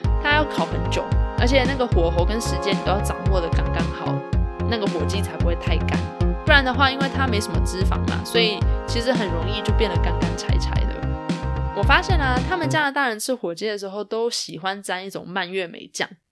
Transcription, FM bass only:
\new Staff \with { instrumentName = "FM bass" } { \clef bass \time 4/4 \key f \minor \tempo 4 = 112 aes,,16 r16 aes,,16 r8 aes,,16 aes,,16 r16 aes,,16 r16 aes,,16 aes,,16 aes,,16 r16 des,8~ | des,16 r16 des,16 r8 des,16 des,16 r16 des,16 r16 des,16 des,16 des,16 r16 des16 r16 | f,16 r16 f,16 r8 f,16 f,16 r16 f,16 r16 f,16 f,16 f,16 r16 f16 r16 | f,16 r16 f,16 r8 f,16 f,16 r16 f,16 r16 f,16 f,16 f,16 r16 f16 r16 |
aes,,16 r16 aes,,16 r8 aes,,16 aes,,16 r16 aes,,16 r16 aes,,16 aes,,16 aes,,16 r16 c,8~ | c,16 r16 c,16 r8 c,16 c,16 r16 c,16 r16 c,16 c,16 c,16 r16 c16 r16 | }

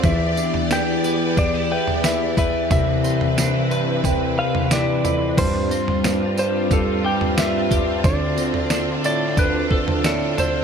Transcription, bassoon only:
\new Staff \with { instrumentName = "Bassoon" } { \clef bass \time 4/4 \key g \mixolydian \tempo 4 = 90 e,8 r8 e,4. e,4. | c,4. g,8 c,4 g,8 f,8 | g,8 r8 g,4. g,4. | d,4. a,8 d,4 a,8 d,8 | }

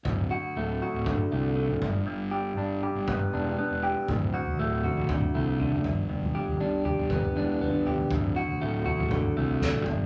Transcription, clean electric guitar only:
\new Staff \with { instrumentName = "Clean electric guitar" } { \time 4/4 \key d \mixolydian \tempo 4 = 119 d,8 fis'8 a8 fis'8 d8 a8 d8 g,8 | g,8 g'8 d'8 g'8 b8 d'8 b8 g'8 | d,8 fis'8 a8 fis'8 d8 a8 d8 g,8 | g,8 g'8 d'8 g'8 b8 d'8 b8 g'8 |
d,8 fis'8 a8 fis'8 d8 a8 d8 g,8 | }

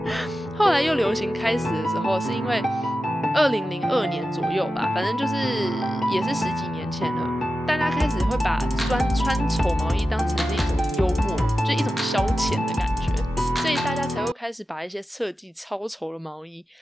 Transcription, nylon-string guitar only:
\new Staff \with { instrumentName = "Nylon-string guitar" } { \time 4/4 \key a \minor \tempo 4 = 151 a'4 r8 b'4 a'4 b'8 | a''8 b''8 a''4 r8 g''8 b''8 a''8 | a''4 r8 g''8 f''8 a''8 g''4 | a''8 b''8 a''4 r8 g''8 b''8 a''8 |
a''4 r8 b''4 a''4 b''8 | a''8 b''8 a''4 r8 g''8 b''8 a''8 | a''4 r8 g''8 f''8 a''8 g''4 | a''8 b''8 a''4 r8 g''8 b''8 a''8 |
a''4 r8 b''4 a''4 b''8 | }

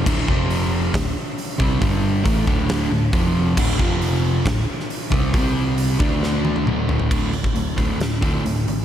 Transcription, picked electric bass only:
\new Staff \with { instrumentName = "Picked electric bass" } { \clef bass \time 4/4 \key d \minor \tempo 4 = 136 d,,8 f,,4. d,,8 r4 c,8 | g,,4 a,,8 d,,4 d,,8 f,,4 | d,,8 f,,4. d,,8 r4 c,8 | c,4. d,4. d,,4 |
d,,4 d,,4 d,,4 d,,8 a,,8 | }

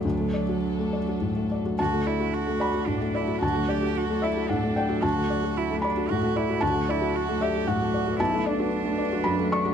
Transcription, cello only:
\new Staff \with { instrumentName = "Cello" } { \time 3/4 \key d \major \tempo 4 = 112 fis2~ fis8 r8 | fis'8 e'8 fis'4 d'8 e'8 | fis'8 g'8 fis'8 e'8 d'4 | fis'4 e'8 d'8 fis'8 e'8 |
fis'8 e'8 fis'8 g'8 fis'4 | e'8 d'2~ d'8 | }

